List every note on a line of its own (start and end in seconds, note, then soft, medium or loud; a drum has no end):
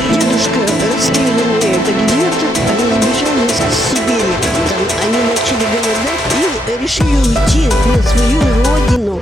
0.00 3.22 A2 medium
0.00 0.15 E3 medium
0.00 0.15 A3 medium
0.00 6.50 A3 medium
0.00 0.15 C4 medium
0.00 3.22 C4 medium
0.00 1.34 E4 loud
0.00 0.15 A4 medium
0.00 0.15 E5 medium
0.00 riser medium
0.08 0.41 A2 medium
0.08 0.41 E3 medium
0.08 0.41 A3 medium
0.08 0.41 C4 medium
0.08 0.42 E4 loud
0.21 0.42 E3 medium
0.21 0.42 A3 medium
0.21 0.42 C4 medium
0.21 0.42 A4 medium
0.21 0.42 C5 loud
0.21 snare medium
0.21 open hi-hat loud
0.21 shaker medium
0.32 shaker soft
0.44 0.62 E3 medium
0.44 0.63 A3 medium
0.44 0.63 C4 medium
0.44 0.63 A4 medium
0.44 0.62 C5 medium
0.44 snare medium
0.44 shaker soft
0.67 0.85 A2 medium
0.67 0.85 E3 medium
0.67 0.86 A3 medium
0.67 0.86 C4 medium
0.67 0.86 E4 loud
0.67 snare medium
0.67 open hi-hat loud
0.67 shaker medium
0.79 1.09 E3 medium
0.79 1.09 A3 medium
0.79 1.09 C4 medium
0.79 1.09 A4 medium
0.79 1.09 E5 medium
0.79 shaker soft
0.91 snare medium
0.91 shaker soft
1.02 1.35 A2 medium
1.02 1.35 E3 medium
1.02 1.35 A3 medium
1.02 1.35 C4 medium
1.02 1.35 E4 loud
1.14 1.36 E3 medium
1.14 1.36 A3 medium
1.14 1.36 C4 medium
1.14 1.36 A4 medium
1.14 1.36 C5 medium
1.14 snare medium
1.14 open hi-hat loud
1.14 shaker medium
1.26 shaker soft
1.38 1.56 E3 medium
1.38 1.56 A3 medium
1.38 1.56 C4 medium
1.38 6.49 F#4 medium
1.38 1.56 A4 medium
1.38 1.56 C5 loud
1.38 snare medium
1.38 shaker soft
1.61 1.79 A2 medium
1.61 1.79 E3 medium
1.61 1.79 A3 medium
1.61 1.80 C4 medium
1.61 1.80 E4 loud
1.61 snare medium
1.61 open hi-hat loud
1.61 shaker medium
1.73 2.02 E3 medium
1.73 2.02 A3 medium
1.73 2.02 C4 medium
1.73 2.02 A4 medium
1.73 2.02 E5 medium
1.73 shaker soft
1.85 snare medium
1.85 shaker soft
1.96 2.29 A2 medium
1.96 2.29 E3 medium
1.96 2.29 A3 medium
1.96 2.29 C4 medium
1.96 2.29 E4 loud
2.08 2.30 E3 medium
2.08 2.30 A3 medium
2.08 2.30 C4 medium
2.08 2.30 A4 medium
2.08 2.30 C5 medium
2.08 snare medium
2.08 open hi-hat loud
2.08 shaker medium
2.20 shaker soft
2.32 2.50 E3 medium
2.32 2.50 A3 medium
2.32 2.50 C4 medium
2.32 2.50 A4 medium
2.32 2.50 C5 medium
2.32 snare medium
2.32 shaker soft
2.54 2.73 A2 medium
2.54 2.73 E3 medium
2.54 2.73 A3 medium
2.54 2.73 C4 medium
2.54 2.73 E4 loud
2.54 snare medium
2.54 open hi-hat loud
2.54 shaker medium
2.67 2.96 E3 medium
2.67 2.96 A3 medium
2.67 2.96 C4 medium
2.67 2.96 A4 medium
2.67 2.96 E5 loud
2.67 shaker soft
2.79 snare medium
2.79 shaker soft
2.90 3.22 A2 medium
2.90 3.23 E3 medium
2.90 3.23 A3 medium
2.90 3.23 C4 medium
2.90 3.23 E4 loud
3.02 3.24 E3 medium
3.02 3.24 A3 medium
3.02 3.24 C4 medium
3.02 3.24 A4 medium
3.02 3.24 C5 loud
3.02 snare medium
3.02 open hi-hat loud
3.02 shaker medium
3.14 shaker soft
3.25 6.50 D2 medium
3.25 6.50 D3 medium
3.25 3.44 E3 medium
3.25 3.44 A3 medium
3.25 3.44 C4 medium
3.25 3.44 A4 medium
3.25 3.44 C5 loud
3.25 snare medium
3.25 shaker soft
3.37 snare medium
3.48 3.67 A2 medium
3.48 3.67 E3 medium
3.48 3.67 A3 medium
3.48 3.67 C4 medium
3.48 3.67 E4 loud
3.48 snare medium
3.48 open hi-hat loud
3.48 shaker medium
3.61 3.70 E3 medium
3.61 3.70 A3 medium
3.61 3.70 C4 medium
3.61 3.70 A4 medium
3.61 3.70 E5 loud
3.61 snare medium
3.61 shaker soft
3.72 3.91 E3 medium
3.72 3.91 A3 medium
3.72 3.91 C4 medium
3.72 3.91 A4 medium
3.72 3.91 C5 medium
3.72 snare medium
3.72 shaker soft
3.84 snare medium
3.95 4.13 A2 medium
3.95 4.14 E3 medium
3.95 4.14 A3 medium
3.95 4.14 C4 medium
3.95 4.14 E4 loud
3.95 snare loud
3.95 open hi-hat loud
3.95 shaker medium
4.07 4.17 E3 medium
4.07 4.17 A3 medium
4.07 4.17 C4 medium
4.07 4.17 A4 medium
4.07 4.17 E5 medium
4.07 snare medium
4.07 shaker soft
4.19 4.37 E3 medium
4.19 4.37 A3 medium
4.19 4.37 C4 medium
4.19 4.37 A4 medium
4.19 4.37 C5 medium
4.19 snare loud
4.19 shaker soft
4.31 snare medium
4.42 4.60 A2 medium
4.42 4.60 E3 medium
4.42 4.61 A3 medium
4.42 4.61 C4 medium
4.42 4.61 E4 loud
4.42 snare loud
4.42 open hi-hat loud
4.42 shaker medium
4.54 4.64 E3 medium
4.54 4.64 A3 medium
4.54 4.64 C4 medium
4.54 4.64 A4 medium
4.54 4.64 E5 loud
4.54 snare medium
4.54 shaker soft
4.66 4.84 E3 medium
4.66 4.84 A3 medium
4.66 4.84 C4 medium
4.66 4.84 A4 medium
4.66 4.84 C5 loud
4.66 snare loud
4.66 shaker soft
4.78 snare medium
4.89 5.07 A2 loud
4.89 5.07 E3 medium
4.89 5.08 A3 medium
4.89 5.08 C4 medium
4.89 5.08 E4 loud
4.89 snare loud
4.89 open hi-hat loud
4.89 shaker medium
5.01 5.11 E3 medium
5.01 5.11 A3 medium
5.01 5.11 C4 medium
5.01 5.11 A4 medium
5.01 5.11 E5 medium
5.01 snare medium
5.01 shaker soft
5.12 5.31 A2 loud
5.12 5.31 E3 medium
5.12 5.31 A3 loud
5.12 5.31 A3 medium
5.12 5.31 C4 medium
5.12 5.31 E4 loud
5.12 5.31 A4 medium
5.12 5.31 C5 loud
5.12 snare loud
5.12 shaker soft
5.19 snare loud
5.25 snare medium
5.30 snare medium
5.36 5.54 A2 loud
5.36 5.54 E3 medium
5.36 5.55 E3 medium
5.36 5.54 A3 medium
5.36 5.55 A3 medium
5.36 5.55 C4 medium
5.36 5.55 E4 loud
5.36 5.55 A4 medium
5.36 5.55 C5 loud
5.36 snare loud
5.36 open hi-hat loud
5.36 shaker medium
5.42 snare medium
5.48 snare medium
5.48 shaker soft
5.54 snare medium
5.59 5.78 A2 loud
5.59 5.78 E3 medium
5.59 5.78 A3 medium
5.59 5.78 C4 medium
5.59 5.78 E4 loud
5.59 5.78 A4 medium
5.59 5.78 C5 loud
5.59 snare medium
5.59 shaker soft
5.66 snare medium
5.72 snare medium
5.77 snare loud
5.82 6.01 A2 loud
5.82 6.01 E3 medium
5.82 6.02 E3 medium
5.82 6.01 A3 medium
5.82 6.02 A3 medium
5.82 6.02 C4 medium
5.82 6.01 C4 medium
5.82 6.02 E4 loud
5.82 6.02 A4 medium
5.82 6.02 C5 loud
5.82 snare loud
5.82 open hi-hat loud
5.82 shaker medium
5.89 snare medium
5.95 snare loud
5.95 shaker soft
6.01 snare loud
6.06 6.24 A2 loud
6.06 6.24 E3 medium
6.06 6.25 E3 medium
6.06 6.25 A3 medium
6.06 6.25 C4 medium
6.06 6.25 E4 loud
6.06 6.25 A4 medium
6.06 6.25 C5 loud
6.06 snare loud
6.06 swell medium
6.06 shaker soft
6.13 snare loud
6.18 snare medium
6.18 open hi-hat medium
6.24 snare medium
6.29 6.48 A2 loud
6.29 6.48 E3 medium
6.29 6.48 A3 medium
6.29 6.48 C4 medium
6.29 6.48 E4 loud
6.29 6.48 A4 medium
6.29 6.48 C5 loud
6.29 snare loud
6.29 open hi-hat loud
6.29 shaker medium
6.36 snare medium
6.42 snare loud
6.42 shaker medium
6.48 snare loud
7.00 7.33 G1 loud
7.00 7.19 D3 medium
7.00 7.19 G3 medium
7.00 8.96 G3 medium
7.00 7.19 B3 medium
7.00 7.19 G4 medium
7.00 8.96 G4 medium
7.00 7.19 B4 loud
7.00 7.19 B4 medium
7.00 8.96 B4 medium
7.00 8.86 D5 loud
7.00 kick loud
7.00 crash loud
7.00 shaker soft
7.12 shaker soft
7.24 open hi-hat loud
7.24 shaker medium
7.36 7.68 G1 loud
7.36 7.65 D3 medium
7.36 7.65 G3 medium
7.36 7.65 B3 medium
7.36 7.65 G4 medium
7.36 7.65 E5 loud
7.36 shaker soft
7.47 kick loud
7.47 snare loud
7.47 shaker soft
7.59 shaker soft
7.71 8.04 G1 loud
7.71 8.03 D3 loud
7.71 8.03 G3 medium
7.71 8.03 B3 medium
7.71 8.03 G4 medium
7.71 8.03 B4 loud
7.71 open hi-hat loud
7.71 shaker medium
7.83 shaker soft
7.94 kick loud
7.94 shaker soft
8.06 8.39 G1 medium
8.06 8.24 D3 medium
8.06 8.24 G3 medium
8.06 8.24 B3 medium
8.06 8.24 G4 medium
8.06 8.24 D5 medium
8.06 cross-stick medium
8.06 shaker soft
8.18 open hi-hat loud
8.18 shaker medium
8.29 shaker soft
8.41 8.62 G1 medium
8.41 8.59 D3 loud
8.41 8.59 G3 medium
8.41 8.59 B3 medium
8.41 8.59 G4 medium
8.41 8.59 D5 loud
8.41 kick loud
8.41 snare loud
8.41 shaker soft
8.53 shaker soft
8.64 8.86 G1 medium
8.64 8.85 D3 medium
8.64 8.85 G3 medium
8.64 8.85 B3 medium
8.64 8.85 G4 medium
8.64 8.85 B4 loud
8.64 cross-stick medium
8.64 open hi-hat loud
8.64 shaker medium
8.76 shaker soft
8.88 8.96 G1 medium
8.88 8.96 D3 medium
8.88 8.96 G3 medium
8.88 8.96 B3 medium
8.88 8.96 G4 medium
8.88 8.96 B4 loud
8.88 8.96 E5 loud
8.88 kick loud
8.88 shaker soft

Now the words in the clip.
Дедушка расстрелянный это где-то. Они сбежали с Сибири. Там они начали голодать и решили уйти на свою родину.